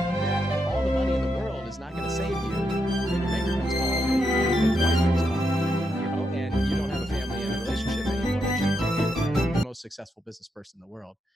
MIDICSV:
0, 0, Header, 1, 6, 480
1, 0, Start_track
1, 0, Key_signature, 0, "major"
1, 0, Tempo, 396040
1, 871, Time_signature, 6, 3, 24, 8
1, 2796, Tempo, 378310
1, 6636, Tempo, 392927
1, 9036, Tempo, 374532
1, 12026, End_track
2, 0, Start_track
2, 0, Title_t, "Violin section"
2, 0, Program_c, 0, 48
2, 163, Note_on_c, 0, 65, 74
2, 863, Note_off_c, 0, 65, 0
2, 868, Note_on_c, 0, 64, 61
2, 1557, Note_off_c, 0, 64, 0
2, 1609, Note_on_c, 0, 67, 69
2, 1704, Note_off_c, 0, 67, 0
2, 1847, Note_on_c, 0, 65, 58
2, 2082, Note_off_c, 0, 65, 0
2, 2087, Note_on_c, 0, 64, 51
2, 2325, Note_off_c, 0, 64, 0
2, 2327, Note_on_c, 0, 88, 89
2, 2764, Note_off_c, 0, 88, 0
2, 2797, Note_on_c, 0, 86, 79
2, 3037, Note_off_c, 0, 86, 0
2, 3050, Note_on_c, 0, 88, 87
2, 3145, Note_off_c, 0, 88, 0
2, 3288, Note_on_c, 0, 88, 84
2, 3383, Note_off_c, 0, 88, 0
2, 3524, Note_on_c, 0, 91, 87
2, 3760, Note_off_c, 0, 91, 0
2, 3767, Note_on_c, 0, 89, 86
2, 3863, Note_off_c, 0, 89, 0
2, 4016, Note_on_c, 0, 93, 92
2, 4245, Note_off_c, 0, 93, 0
2, 4250, Note_on_c, 0, 91, 84
2, 4344, Note_off_c, 0, 91, 0
2, 4486, Note_on_c, 0, 96, 117
2, 5182, Note_off_c, 0, 96, 0
2, 5208, Note_on_c, 0, 95, 108
2, 5669, Note_off_c, 0, 95, 0
2, 5676, Note_on_c, 0, 93, 107
2, 5909, Note_on_c, 0, 91, 126
2, 5912, Note_off_c, 0, 93, 0
2, 6145, Note_off_c, 0, 91, 0
2, 6151, Note_on_c, 0, 89, 102
2, 6248, Note_off_c, 0, 89, 0
2, 6406, Note_on_c, 0, 88, 88
2, 6518, Note_off_c, 0, 88, 0
2, 6542, Note_on_c, 0, 86, 87
2, 6637, Note_on_c, 0, 88, 90
2, 6650, Note_off_c, 0, 86, 0
2, 7364, Note_off_c, 0, 88, 0
2, 8090, Note_on_c, 0, 91, 89
2, 8529, Note_off_c, 0, 91, 0
2, 8551, Note_on_c, 0, 89, 86
2, 8788, Note_off_c, 0, 89, 0
2, 8798, Note_on_c, 0, 91, 94
2, 9011, Note_off_c, 0, 91, 0
2, 9026, Note_on_c, 0, 91, 95
2, 9508, Note_off_c, 0, 91, 0
2, 9519, Note_on_c, 0, 93, 100
2, 10004, Note_off_c, 0, 93, 0
2, 10010, Note_on_c, 0, 91, 90
2, 10237, Note_on_c, 0, 95, 109
2, 10247, Note_off_c, 0, 91, 0
2, 10333, Note_off_c, 0, 95, 0
2, 10463, Note_on_c, 0, 95, 109
2, 10702, Note_off_c, 0, 95, 0
2, 10719, Note_on_c, 0, 91, 106
2, 10948, Note_on_c, 0, 88, 122
2, 10953, Note_off_c, 0, 91, 0
2, 11424, Note_off_c, 0, 88, 0
2, 11425, Note_on_c, 0, 86, 106
2, 11522, Note_off_c, 0, 86, 0
2, 11664, Note_on_c, 0, 88, 125
2, 11762, Note_off_c, 0, 88, 0
2, 11923, Note_on_c, 0, 89, 101
2, 12026, Note_off_c, 0, 89, 0
2, 12026, End_track
3, 0, Start_track
3, 0, Title_t, "Violin section"
3, 0, Program_c, 1, 48
3, 0, Note_on_c, 1, 77, 86
3, 136, Note_on_c, 1, 79, 98
3, 142, Note_off_c, 1, 77, 0
3, 610, Note_off_c, 1, 79, 0
3, 614, Note_on_c, 1, 74, 83
3, 857, Note_on_c, 1, 72, 78
3, 865, Note_off_c, 1, 74, 0
3, 1600, Note_off_c, 1, 72, 0
3, 2323, Note_on_c, 1, 79, 60
3, 2326, Note_on_c, 1, 67, 61
3, 2990, Note_off_c, 1, 79, 0
3, 2991, Note_off_c, 1, 67, 0
3, 3047, Note_on_c, 1, 64, 59
3, 3049, Note_on_c, 1, 79, 62
3, 3754, Note_off_c, 1, 79, 0
3, 3764, Note_on_c, 1, 81, 70
3, 4468, Note_off_c, 1, 81, 0
3, 4479, Note_on_c, 1, 67, 65
3, 4483, Note_on_c, 1, 79, 71
3, 4486, Note_off_c, 1, 64, 0
3, 5170, Note_off_c, 1, 67, 0
3, 5173, Note_off_c, 1, 79, 0
3, 5185, Note_on_c, 1, 67, 82
3, 5188, Note_on_c, 1, 79, 80
3, 5855, Note_off_c, 1, 67, 0
3, 5856, Note_off_c, 1, 79, 0
3, 5898, Note_on_c, 1, 67, 75
3, 5904, Note_on_c, 1, 79, 75
3, 6613, Note_off_c, 1, 79, 0
3, 6615, Note_off_c, 1, 67, 0
3, 6628, Note_on_c, 1, 79, 77
3, 6629, Note_on_c, 1, 67, 66
3, 7337, Note_off_c, 1, 79, 0
3, 7340, Note_off_c, 1, 67, 0
3, 7352, Note_on_c, 1, 79, 57
3, 7355, Note_on_c, 1, 67, 64
3, 7838, Note_off_c, 1, 79, 0
3, 7840, Note_off_c, 1, 67, 0
3, 8082, Note_on_c, 1, 67, 69
3, 8082, Note_on_c, 1, 79, 64
3, 8178, Note_off_c, 1, 67, 0
3, 8178, Note_off_c, 1, 79, 0
3, 8312, Note_on_c, 1, 67, 58
3, 8318, Note_on_c, 1, 79, 51
3, 8409, Note_off_c, 1, 67, 0
3, 8415, Note_off_c, 1, 79, 0
3, 8559, Note_on_c, 1, 67, 55
3, 8564, Note_on_c, 1, 79, 54
3, 8654, Note_off_c, 1, 67, 0
3, 8658, Note_off_c, 1, 79, 0
3, 8784, Note_on_c, 1, 67, 57
3, 8789, Note_on_c, 1, 79, 58
3, 8881, Note_off_c, 1, 67, 0
3, 8885, Note_off_c, 1, 79, 0
3, 9029, Note_on_c, 1, 79, 59
3, 9030, Note_on_c, 1, 67, 55
3, 9128, Note_off_c, 1, 67, 0
3, 9128, Note_off_c, 1, 79, 0
3, 9281, Note_on_c, 1, 79, 56
3, 9282, Note_on_c, 1, 67, 56
3, 9377, Note_off_c, 1, 79, 0
3, 9378, Note_off_c, 1, 67, 0
3, 9523, Note_on_c, 1, 67, 67
3, 9527, Note_on_c, 1, 79, 68
3, 9620, Note_off_c, 1, 67, 0
3, 9623, Note_off_c, 1, 79, 0
3, 9761, Note_on_c, 1, 79, 61
3, 9764, Note_on_c, 1, 67, 60
3, 9859, Note_off_c, 1, 79, 0
3, 9861, Note_off_c, 1, 67, 0
3, 9996, Note_on_c, 1, 79, 62
3, 10001, Note_on_c, 1, 67, 61
3, 10094, Note_off_c, 1, 79, 0
3, 10097, Note_off_c, 1, 67, 0
3, 10234, Note_on_c, 1, 79, 64
3, 10239, Note_on_c, 1, 71, 68
3, 10331, Note_off_c, 1, 79, 0
3, 10335, Note_off_c, 1, 71, 0
3, 10477, Note_on_c, 1, 71, 68
3, 10478, Note_on_c, 1, 79, 67
3, 10572, Note_off_c, 1, 71, 0
3, 10573, Note_off_c, 1, 79, 0
3, 10718, Note_on_c, 1, 71, 71
3, 10718, Note_on_c, 1, 79, 76
3, 10812, Note_off_c, 1, 71, 0
3, 10812, Note_off_c, 1, 79, 0
3, 10966, Note_on_c, 1, 69, 86
3, 10968, Note_on_c, 1, 76, 94
3, 11058, Note_off_c, 1, 69, 0
3, 11060, Note_off_c, 1, 76, 0
3, 11187, Note_on_c, 1, 69, 79
3, 11187, Note_on_c, 1, 76, 74
3, 11282, Note_off_c, 1, 69, 0
3, 11283, Note_off_c, 1, 76, 0
3, 11433, Note_on_c, 1, 69, 72
3, 11433, Note_on_c, 1, 76, 73
3, 11528, Note_off_c, 1, 69, 0
3, 11528, Note_off_c, 1, 76, 0
3, 11670, Note_on_c, 1, 79, 82
3, 11672, Note_on_c, 1, 67, 79
3, 11768, Note_off_c, 1, 79, 0
3, 11769, Note_off_c, 1, 67, 0
3, 11907, Note_on_c, 1, 79, 73
3, 11910, Note_on_c, 1, 67, 77
3, 12008, Note_off_c, 1, 79, 0
3, 12010, Note_off_c, 1, 67, 0
3, 12026, End_track
4, 0, Start_track
4, 0, Title_t, "Viola section"
4, 0, Program_c, 2, 48
4, 0, Note_on_c, 2, 72, 82
4, 870, Note_off_c, 2, 72, 0
4, 872, Note_on_c, 2, 76, 73
4, 1944, Note_off_c, 2, 76, 0
4, 2320, Note_on_c, 2, 67, 69
4, 2321, Note_on_c, 2, 52, 63
4, 2988, Note_off_c, 2, 52, 0
4, 3039, Note_on_c, 2, 55, 60
4, 3762, Note_on_c, 2, 53, 66
4, 3763, Note_off_c, 2, 55, 0
4, 4430, Note_off_c, 2, 67, 0
4, 4467, Note_off_c, 2, 53, 0
4, 4479, Note_on_c, 2, 52, 65
4, 4480, Note_on_c, 2, 64, 66
4, 5192, Note_on_c, 2, 55, 84
4, 5193, Note_off_c, 2, 52, 0
4, 5194, Note_off_c, 2, 64, 0
4, 5196, Note_on_c, 2, 65, 85
4, 5858, Note_off_c, 2, 55, 0
4, 5860, Note_off_c, 2, 65, 0
4, 5908, Note_on_c, 2, 64, 77
4, 5910, Note_on_c, 2, 60, 76
4, 6622, Note_off_c, 2, 60, 0
4, 6624, Note_off_c, 2, 64, 0
4, 6636, Note_on_c, 2, 60, 69
4, 6639, Note_on_c, 2, 64, 72
4, 7349, Note_off_c, 2, 60, 0
4, 7350, Note_off_c, 2, 64, 0
4, 7360, Note_on_c, 2, 62, 67
4, 7361, Note_on_c, 2, 59, 62
4, 7843, Note_off_c, 2, 59, 0
4, 7852, Note_off_c, 2, 62, 0
4, 8086, Note_on_c, 2, 60, 64
4, 8089, Note_on_c, 2, 64, 70
4, 8181, Note_off_c, 2, 60, 0
4, 8184, Note_off_c, 2, 64, 0
4, 8318, Note_on_c, 2, 64, 56
4, 8320, Note_on_c, 2, 60, 52
4, 8415, Note_off_c, 2, 64, 0
4, 8416, Note_off_c, 2, 60, 0
4, 8556, Note_on_c, 2, 64, 58
4, 8559, Note_on_c, 2, 60, 55
4, 8652, Note_off_c, 2, 64, 0
4, 8654, Note_off_c, 2, 60, 0
4, 8790, Note_on_c, 2, 65, 62
4, 8792, Note_on_c, 2, 62, 59
4, 8886, Note_off_c, 2, 65, 0
4, 8888, Note_off_c, 2, 62, 0
4, 9028, Note_on_c, 2, 65, 58
4, 9030, Note_on_c, 2, 62, 56
4, 9127, Note_off_c, 2, 65, 0
4, 9129, Note_off_c, 2, 62, 0
4, 9274, Note_on_c, 2, 65, 59
4, 9277, Note_on_c, 2, 62, 54
4, 9372, Note_off_c, 2, 65, 0
4, 9375, Note_off_c, 2, 62, 0
4, 9516, Note_on_c, 2, 60, 67
4, 9517, Note_on_c, 2, 64, 66
4, 9614, Note_off_c, 2, 60, 0
4, 9615, Note_off_c, 2, 64, 0
4, 9758, Note_on_c, 2, 64, 60
4, 9759, Note_on_c, 2, 60, 57
4, 9856, Note_off_c, 2, 64, 0
4, 9857, Note_off_c, 2, 60, 0
4, 10002, Note_on_c, 2, 60, 63
4, 10005, Note_on_c, 2, 64, 58
4, 10099, Note_off_c, 2, 60, 0
4, 10101, Note_off_c, 2, 64, 0
4, 10237, Note_on_c, 2, 59, 69
4, 10237, Note_on_c, 2, 62, 73
4, 10333, Note_off_c, 2, 59, 0
4, 10333, Note_off_c, 2, 62, 0
4, 10478, Note_on_c, 2, 62, 68
4, 10480, Note_on_c, 2, 59, 76
4, 10573, Note_off_c, 2, 62, 0
4, 10574, Note_off_c, 2, 59, 0
4, 10708, Note_on_c, 2, 59, 77
4, 10711, Note_on_c, 2, 62, 75
4, 10804, Note_off_c, 2, 59, 0
4, 10806, Note_off_c, 2, 62, 0
4, 10951, Note_on_c, 2, 60, 88
4, 10953, Note_on_c, 2, 64, 83
4, 11046, Note_off_c, 2, 60, 0
4, 11048, Note_off_c, 2, 64, 0
4, 11189, Note_on_c, 2, 60, 69
4, 11192, Note_on_c, 2, 64, 74
4, 11284, Note_off_c, 2, 60, 0
4, 11286, Note_off_c, 2, 64, 0
4, 11418, Note_on_c, 2, 60, 76
4, 11421, Note_on_c, 2, 64, 75
4, 11516, Note_off_c, 2, 60, 0
4, 11518, Note_off_c, 2, 64, 0
4, 11670, Note_on_c, 2, 55, 79
4, 11671, Note_on_c, 2, 62, 77
4, 11767, Note_off_c, 2, 55, 0
4, 11768, Note_off_c, 2, 62, 0
4, 11909, Note_on_c, 2, 55, 77
4, 11911, Note_on_c, 2, 62, 76
4, 12009, Note_off_c, 2, 55, 0
4, 12011, Note_off_c, 2, 62, 0
4, 12026, End_track
5, 0, Start_track
5, 0, Title_t, "Cello section"
5, 0, Program_c, 3, 48
5, 0, Note_on_c, 3, 53, 80
5, 148, Note_off_c, 3, 53, 0
5, 149, Note_on_c, 3, 55, 91
5, 623, Note_on_c, 3, 50, 72
5, 626, Note_off_c, 3, 55, 0
5, 720, Note_off_c, 3, 50, 0
5, 868, Note_on_c, 3, 48, 68
5, 1591, Note_off_c, 3, 48, 0
5, 2319, Note_on_c, 3, 52, 73
5, 2760, Note_off_c, 3, 52, 0
5, 2789, Note_on_c, 3, 50, 68
5, 3036, Note_on_c, 3, 52, 71
5, 3037, Note_off_c, 3, 50, 0
5, 3267, Note_off_c, 3, 52, 0
5, 3283, Note_on_c, 3, 52, 78
5, 3379, Note_off_c, 3, 52, 0
5, 3518, Note_on_c, 3, 55, 80
5, 3616, Note_off_c, 3, 55, 0
5, 3762, Note_on_c, 3, 53, 84
5, 3998, Note_off_c, 3, 53, 0
5, 4004, Note_on_c, 3, 57, 81
5, 4243, Note_on_c, 3, 55, 84
5, 4244, Note_off_c, 3, 57, 0
5, 4482, Note_off_c, 3, 55, 0
5, 4482, Note_on_c, 3, 60, 92
5, 5180, Note_off_c, 3, 60, 0
5, 5195, Note_on_c, 3, 59, 105
5, 5669, Note_on_c, 3, 57, 93
5, 5671, Note_off_c, 3, 59, 0
5, 5903, Note_on_c, 3, 55, 91
5, 5904, Note_off_c, 3, 57, 0
5, 6139, Note_on_c, 3, 53, 92
5, 6142, Note_off_c, 3, 55, 0
5, 6381, Note_off_c, 3, 53, 0
5, 6389, Note_on_c, 3, 52, 78
5, 6505, Note_on_c, 3, 50, 69
5, 6509, Note_off_c, 3, 52, 0
5, 6632, Note_off_c, 3, 50, 0
5, 6637, Note_on_c, 3, 52, 78
5, 7364, Note_off_c, 3, 52, 0
5, 8084, Note_on_c, 3, 55, 79
5, 8526, Note_off_c, 3, 55, 0
5, 8561, Note_on_c, 3, 53, 75
5, 8796, Note_on_c, 3, 55, 82
5, 8798, Note_off_c, 3, 53, 0
5, 9017, Note_off_c, 3, 55, 0
5, 9031, Note_on_c, 3, 55, 84
5, 9511, Note_off_c, 3, 55, 0
5, 9526, Note_on_c, 3, 57, 86
5, 9998, Note_off_c, 3, 57, 0
5, 10004, Note_on_c, 3, 55, 87
5, 10242, Note_on_c, 3, 59, 97
5, 10244, Note_off_c, 3, 55, 0
5, 10462, Note_off_c, 3, 59, 0
5, 10478, Note_on_c, 3, 59, 101
5, 10709, Note_off_c, 3, 59, 0
5, 10713, Note_on_c, 3, 55, 98
5, 10945, Note_off_c, 3, 55, 0
5, 10945, Note_on_c, 3, 52, 98
5, 11414, Note_off_c, 3, 52, 0
5, 11425, Note_on_c, 3, 50, 96
5, 11661, Note_off_c, 3, 50, 0
5, 11668, Note_on_c, 3, 52, 103
5, 11911, Note_on_c, 3, 53, 103
5, 11913, Note_off_c, 3, 52, 0
5, 12026, Note_off_c, 3, 53, 0
5, 12026, End_track
6, 0, Start_track
6, 0, Title_t, "Double bass section"
6, 0, Program_c, 4, 48
6, 147, Note_on_c, 4, 31, 80
6, 867, Note_on_c, 4, 36, 70
6, 869, Note_off_c, 4, 31, 0
6, 2085, Note_off_c, 4, 36, 0
6, 2326, Note_on_c, 4, 36, 69
6, 5145, Note_off_c, 4, 36, 0
6, 5195, Note_on_c, 4, 38, 84
6, 5860, Note_off_c, 4, 38, 0
6, 5904, Note_on_c, 4, 40, 94
6, 6631, Note_on_c, 4, 43, 81
6, 6633, Note_off_c, 4, 40, 0
6, 7346, Note_off_c, 4, 43, 0
6, 7360, Note_on_c, 4, 43, 70
6, 7842, Note_off_c, 4, 43, 0
6, 8087, Note_on_c, 4, 36, 71
6, 8182, Note_off_c, 4, 36, 0
6, 8323, Note_on_c, 4, 36, 65
6, 8418, Note_off_c, 4, 36, 0
6, 8555, Note_on_c, 4, 36, 60
6, 8651, Note_off_c, 4, 36, 0
6, 8795, Note_on_c, 4, 35, 70
6, 8890, Note_off_c, 4, 35, 0
6, 9024, Note_on_c, 4, 35, 66
6, 9124, Note_off_c, 4, 35, 0
6, 9267, Note_on_c, 4, 35, 68
6, 9367, Note_off_c, 4, 35, 0
6, 9510, Note_on_c, 4, 36, 69
6, 9610, Note_off_c, 4, 36, 0
6, 9747, Note_on_c, 4, 36, 74
6, 9847, Note_off_c, 4, 36, 0
6, 9996, Note_on_c, 4, 36, 72
6, 10094, Note_off_c, 4, 36, 0
6, 10236, Note_on_c, 4, 31, 85
6, 10332, Note_off_c, 4, 31, 0
6, 10478, Note_on_c, 4, 31, 80
6, 10572, Note_off_c, 4, 31, 0
6, 10711, Note_on_c, 4, 31, 86
6, 10806, Note_off_c, 4, 31, 0
6, 10950, Note_on_c, 4, 33, 92
6, 11045, Note_off_c, 4, 33, 0
6, 11189, Note_on_c, 4, 33, 87
6, 11284, Note_off_c, 4, 33, 0
6, 11436, Note_on_c, 4, 33, 87
6, 11530, Note_off_c, 4, 33, 0
6, 11675, Note_on_c, 4, 35, 98
6, 11771, Note_off_c, 4, 35, 0
6, 11922, Note_on_c, 4, 35, 90
6, 12019, Note_off_c, 4, 35, 0
6, 12026, End_track
0, 0, End_of_file